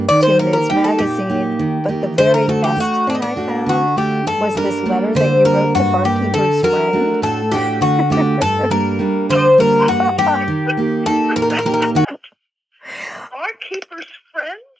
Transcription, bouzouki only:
0.09 0.22 D5 loud
0.23 0.38 C5 medium
0.39 0.52 A#4 medium
0.53 0.68 A#4 medium
0.70 0.84 G4 medium
0.84 0.98 A4 medium
0.98 1.84 G4 medium
2.18 2.32 C5 loud
2.34 2.47 A#4 medium
2.49 2.62 A4 medium
2.64 2.79 G4 medium
2.80 3.07 F#4 medium
3.10 3.15 D4 medium
3.15 3.22 D#4 medium
3.22 3.93 D4 medium
3.69 3.96 F#4 medium
3.98 4.25 G4 medium
4.27 4.54 A4 medium
4.57 5.16 A#4 medium
5.16 5.43 C5 medium
5.45 5.72 A#4 medium
5.75 6.05 F#4 medium
6.05 6.32 G4 medium
6.34 6.61 A4 medium
6.64 7.19 A#4 medium
7.23 7.53 A4 medium
7.52 7.79 G4 medium
7.82 8.09 F#4 medium
8.12 8.39 G4 medium
8.42 8.69 A4 loud
8.71 9.26 A#4 medium
9.30 9.60 C5 medium
9.60 9.87 A#4 medium
9.88 10.16 F#4 medium
10.19 11.03 G4 medium
11.06 11.34 A4 medium
11.36 11.41 A#4 medium
11.42 11.49 A#4 medium
11.50 11.57 A#4 medium
11.59 11.65 A#4 medium
11.66 11.72 A#4 medium
11.74 11.81 A#4 medium
11.82 11.89 A#4 medium
11.96 12.05 F#4 medium

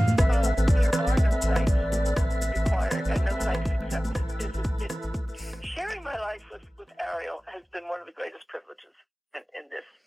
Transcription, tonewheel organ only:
0.19 0.54 C4 loud
0.19 0.54 A4 medium
0.19 0.54 B4 loud
0.57 0.90 C4 medium
0.57 0.90 A4 medium
0.57 0.90 B4 medium
0.93 1.28 C4 loud
0.93 1.28 A4 medium
0.93 1.28 B4 loud
1.32 1.65 C4 loud
1.32 1.65 A4 medium
1.32 1.65 B4 loud
1.67 2.14 C4 medium
1.67 2.14 A4 medium
1.67 2.14 B4 medium
2.17 2.52 C4 medium
2.17 2.52 A4 medium
2.17 2.52 B4 loud
2.55 2.89 C4 medium
2.55 2.89 A4 medium
2.55 2.88 B4 medium
2.91 3.27 C4 medium
2.91 3.27 A4 medium
2.91 3.27 B4 loud
3.30 3.63 C4 loud
3.30 3.63 A4 medium
3.30 3.63 B4 loud
3.66 4.13 C4 medium
3.66 4.13 A4 medium
3.66 4.13 B4 medium
4.15 4.50 E4 medium
4.15 4.50 A4 medium
4.15 4.50 B4 loud
4.54 4.87 E4 medium
4.54 4.87 A4 medium
4.54 4.87 B4 medium
4.90 5.25 E4 loud
4.90 5.25 A4 medium
4.90 5.25 B4 loud
5.28 5.61 E4 medium
5.28 5.61 A4 medium
5.28 5.61 B4 loud
5.64 6.11 E4 medium
5.64 6.11 A4 medium
5.64 6.11 B4 medium
6.14 6.49 E4 medium
6.14 6.49 A4 medium
6.14 6.49 B4 loud
6.52 6.85 E4 medium
6.52 6.85 A4 medium
6.52 6.85 B4 medium
6.88 7.23 E4 loud
6.88 7.23 A4 medium
6.88 7.23 B4 loud
7.26 7.60 E4 loud
7.26 7.60 A4 medium
7.26 7.60 B4 loud
7.63 8.09 E4 medium
7.63 8.09 A4 medium
7.63 8.09 B4 medium

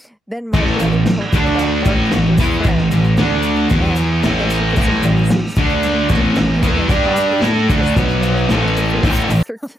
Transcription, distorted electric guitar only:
0.54 0.79 A2 medium
0.54 0.80 E3 loud
0.54 0.80 A3 loud
0.81 1.02 A2 medium
0.81 1.02 E3 medium
1.33 1.85 D3 medium
1.33 1.86 A3 loud
1.33 1.86 D4 loud
1.86 2.12 A2 medium
1.86 2.12 E3 medium
1.86 2.13 A3 loud
2.14 2.34 A2 medium
2.14 2.34 E3 medium
2.39 2.64 E3 loud
2.39 2.65 B3 medium
2.39 2.65 E4 loud
2.66 2.86 A2 medium
2.66 2.87 E3 medium
2.92 3.13 A2 medium
2.92 3.13 E3 medium
3.18 3.70 D3 medium
3.18 3.71 A3 loud
3.18 3.71 D4 medium
3.71 4.23 E3 loud
3.71 4.24 B3 medium
3.71 4.24 E4 loud
4.24 4.75 A2 loud
4.24 4.77 E3 loud
4.24 4.77 A3 loud
4.76 5.02 A2 loud
4.76 5.03 E3 loud
4.76 5.04 A3 loud
5.05 5.25 A2 medium
5.05 5.25 E3 medium
5.57 6.09 D3 medium
5.57 6.10 A3 medium
5.57 6.10 D4 loud
6.09 6.35 A2 medium
6.09 6.36 E3 medium
6.09 6.36 A3 loud
6.37 6.58 A2 medium
6.37 6.58 E3 medium
6.63 6.89 E3 loud
6.63 6.88 B3 loud
6.63 6.89 E4 loud
6.89 7.42 G3 medium
6.89 7.42 D4 loud
6.89 7.43 G4 loud
7.42 7.68 A3 medium
7.42 7.69 E4 medium
7.42 7.69 A4 loud
7.69 7.95 D3 medium
7.69 7.96 A3 loud
7.69 7.96 D4 loud
7.95 8.48 B2 loud
7.95 8.49 F#3 loud
7.95 8.49 B3 loud
8.49 9.02 A2 medium
8.49 9.02 E3 loud
8.49 9.03 A3 loud
9.03 9.29 A2 medium
9.03 9.29 E3 loud
9.03 9.30 A3 loud
9.30 9.43 A2 medium
9.30 9.43 E3 medium

